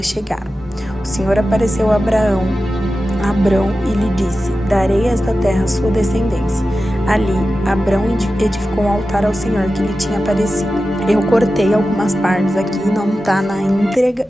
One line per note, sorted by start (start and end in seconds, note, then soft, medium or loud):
0.00 13.23 A#1 medium
0.00 13.96 D3 medium
0.00 13.96 G3 medium
0.00 7.67 C4 medium
0.00 13.96 F4 medium
0.00 13.96 A4 medium
7.39 13.96 D4 medium
13.28 13.96 F5 medium
13.28 13.96 F6 medium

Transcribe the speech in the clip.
chegaram. O Senhor apareceu a Abraão Abrão e lhe disse: Darei esta terra à sua descendência. Ali, Abrão edificou um altar ao Senhor que lhe tinha aparecido. Eu cortei algumas partes aqui, não está na íntegra,